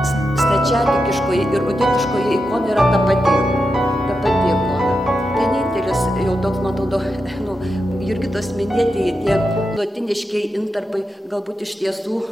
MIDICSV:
0, 0, Header, 1, 2, 480
1, 0, Start_track
1, 0, Tempo, 955414
1, 1393, Time_signature, 3, 2, 24, 8
1, 1394, Tempo, 983607
1, 1874, Tempo, 1041667
1, 2354, Tempo, 1121495
1, 4479, End_track
2, 0, Start_track
2, 0, Title_t, "Grand piano"
2, 0, Program_c, 0, 0
2, 0, Note_on_c, 0, 37, 47
2, 0, Note_on_c, 0, 78, 82
2, 0, Note_on_c, 0, 85, 68
2, 0, Note_on_c, 0, 90, 92
2, 47, Control_c, 0, 64, 127
2, 70, Note_on_c, 0, 44, 34
2, 176, Note_off_c, 0, 78, 0
2, 176, Note_off_c, 0, 85, 0
2, 192, Note_on_c, 0, 88, 93
2, 193, Note_off_c, 0, 90, 0
2, 196, Note_on_c, 0, 76, 68
2, 197, Note_on_c, 0, 59, 47
2, 197, Note_on_c, 0, 83, 67
2, 266, Note_off_c, 0, 44, 0
2, 312, Note_on_c, 0, 61, 37
2, 389, Note_off_c, 0, 59, 0
2, 420, Note_off_c, 0, 76, 0
2, 420, Note_off_c, 0, 83, 0
2, 432, Note_on_c, 0, 85, 86
2, 434, Note_off_c, 0, 88, 0
2, 439, Note_on_c, 0, 59, 42
2, 439, Note_on_c, 0, 73, 73
2, 439, Note_on_c, 0, 80, 76
2, 506, Note_off_c, 0, 61, 0
2, 550, Note_on_c, 0, 61, 44
2, 557, Note_off_c, 0, 59, 0
2, 678, Note_on_c, 0, 44, 44
2, 741, Note_off_c, 0, 61, 0
2, 789, Note_on_c, 0, 59, 46
2, 864, Note_off_c, 0, 44, 0
2, 890, Note_off_c, 0, 73, 0
2, 890, Note_off_c, 0, 80, 0
2, 907, Note_off_c, 0, 85, 0
2, 909, Note_on_c, 0, 83, 102
2, 915, Note_on_c, 0, 61, 45
2, 916, Note_on_c, 0, 71, 76
2, 916, Note_on_c, 0, 78, 78
2, 979, Note_off_c, 0, 59, 0
2, 1030, Note_on_c, 0, 59, 46
2, 1031, Note_off_c, 0, 61, 0
2, 1156, Note_on_c, 0, 61, 42
2, 1222, Note_off_c, 0, 59, 0
2, 1271, Note_on_c, 0, 64, 46
2, 1347, Note_off_c, 0, 61, 0
2, 1371, Note_off_c, 0, 37, 0
2, 1376, Note_off_c, 0, 71, 0
2, 1377, Note_off_c, 0, 78, 0
2, 1393, Note_off_c, 0, 83, 0
2, 1393, Note_on_c, 0, 86, 89
2, 1394, Note_off_c, 0, 64, 0
2, 1398, Note_on_c, 0, 35, 55
2, 1398, Note_on_c, 0, 81, 73
2, 1399, Control_c, 0, 64, 0
2, 1399, Note_on_c, 0, 74, 75
2, 1469, Control_c, 0, 64, 127
2, 1516, Note_on_c, 0, 42, 34
2, 1618, Note_off_c, 0, 81, 0
2, 1619, Note_off_c, 0, 74, 0
2, 1627, Note_on_c, 0, 85, 95
2, 1632, Note_off_c, 0, 86, 0
2, 1632, Note_on_c, 0, 73, 72
2, 1633, Note_on_c, 0, 59, 48
2, 1633, Note_on_c, 0, 80, 75
2, 1706, Note_off_c, 0, 42, 0
2, 1756, Note_on_c, 0, 61, 35
2, 1825, Note_off_c, 0, 59, 0
2, 1856, Note_off_c, 0, 73, 0
2, 1857, Note_off_c, 0, 80, 0
2, 1866, Note_on_c, 0, 83, 85
2, 1871, Note_off_c, 0, 85, 0
2, 1873, Note_on_c, 0, 59, 39
2, 1873, Note_on_c, 0, 71, 60
2, 1873, Note_on_c, 0, 78, 66
2, 1944, Note_off_c, 0, 61, 0
2, 1989, Note_off_c, 0, 59, 0
2, 1989, Note_on_c, 0, 61, 38
2, 2091, Note_off_c, 0, 71, 0
2, 2091, Note_off_c, 0, 78, 0
2, 2103, Note_on_c, 0, 81, 86
2, 2104, Note_off_c, 0, 83, 0
2, 2107, Note_on_c, 0, 42, 39
2, 2107, Note_on_c, 0, 69, 61
2, 2108, Note_on_c, 0, 76, 64
2, 2180, Note_off_c, 0, 61, 0
2, 2230, Note_on_c, 0, 59, 37
2, 2303, Note_off_c, 0, 42, 0
2, 2336, Note_off_c, 0, 69, 0
2, 2336, Note_off_c, 0, 76, 0
2, 2351, Note_off_c, 0, 81, 0
2, 2351, Note_on_c, 0, 83, 83
2, 2356, Note_on_c, 0, 61, 36
2, 2356, Note_on_c, 0, 71, 65
2, 2357, Note_on_c, 0, 78, 57
2, 2424, Note_off_c, 0, 59, 0
2, 2464, Note_off_c, 0, 71, 0
2, 2465, Note_off_c, 0, 78, 0
2, 2466, Note_on_c, 0, 85, 72
2, 2470, Note_off_c, 0, 83, 0
2, 2471, Note_on_c, 0, 73, 58
2, 2472, Note_off_c, 0, 61, 0
2, 2472, Note_on_c, 0, 59, 39
2, 2472, Note_on_c, 0, 80, 58
2, 2582, Note_off_c, 0, 73, 0
2, 2583, Note_off_c, 0, 80, 0
2, 2585, Note_on_c, 0, 81, 59
2, 2588, Note_off_c, 0, 85, 0
2, 2589, Note_on_c, 0, 61, 37
2, 2590, Note_on_c, 0, 69, 50
2, 2590, Note_on_c, 0, 76, 47
2, 2663, Note_off_c, 0, 59, 0
2, 2714, Note_on_c, 0, 64, 35
2, 2783, Note_off_c, 0, 61, 0
2, 2815, Note_off_c, 0, 69, 0
2, 2815, Note_off_c, 0, 76, 0
2, 2817, Note_off_c, 0, 35, 0
2, 2827, Note_on_c, 0, 83, 67
2, 2829, Note_off_c, 0, 81, 0
2, 2830, Note_on_c, 0, 78, 47
2, 2831, Note_on_c, 0, 71, 52
2, 2833, Note_off_c, 0, 64, 0
2, 2833, Note_on_c, 0, 35, 40
2, 2841, Control_c, 0, 64, 0
2, 2918, Control_c, 0, 64, 127
2, 2952, Note_on_c, 0, 42, 29
2, 3069, Note_on_c, 0, 59, 37
2, 3146, Note_off_c, 0, 42, 0
2, 3190, Note_on_c, 0, 61, 30
2, 3266, Note_off_c, 0, 59, 0
2, 3308, Note_on_c, 0, 59, 29
2, 3387, Note_off_c, 0, 61, 0
2, 3433, Note_on_c, 0, 61, 31
2, 3434, Note_off_c, 0, 59, 0
2, 3556, Note_on_c, 0, 42, 35
2, 3629, Note_off_c, 0, 61, 0
2, 3674, Note_on_c, 0, 59, 30
2, 3749, Note_off_c, 0, 42, 0
2, 3795, Note_on_c, 0, 61, 31
2, 3866, Note_off_c, 0, 59, 0
2, 3911, Note_on_c, 0, 59, 33
2, 3915, Note_off_c, 0, 61, 0
2, 4017, Note_off_c, 0, 78, 0
2, 4018, Note_off_c, 0, 71, 0
2, 4024, Note_on_c, 0, 78, 66
2, 4030, Note_on_c, 0, 61, 31
2, 4033, Note_off_c, 0, 83, 0
2, 4104, Note_off_c, 0, 59, 0
2, 4150, Note_on_c, 0, 63, 33
2, 4224, Note_off_c, 0, 61, 0
2, 4258, Note_off_c, 0, 35, 0
2, 4266, Note_on_c, 0, 76, 85
2, 4269, Note_off_c, 0, 78, 0
2, 4271, Note_on_c, 0, 33, 48
2, 4273, Note_off_c, 0, 63, 0
2, 4281, Control_c, 0, 64, 0
2, 4366, Control_c, 0, 64, 127
2, 4393, Note_on_c, 0, 69, 44
2, 4479, Note_off_c, 0, 33, 0
2, 4479, Note_off_c, 0, 69, 0
2, 4479, Note_off_c, 0, 76, 0
2, 4479, End_track
0, 0, End_of_file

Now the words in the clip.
stačiatikiškoji ir uditiškoji ikona yra ta pati, ta pati ikona. Vienintelis jau toks, man atrodo, nu, Jurgitos minėtieji tie lotiniškiai intarpai galbūt iš tiesų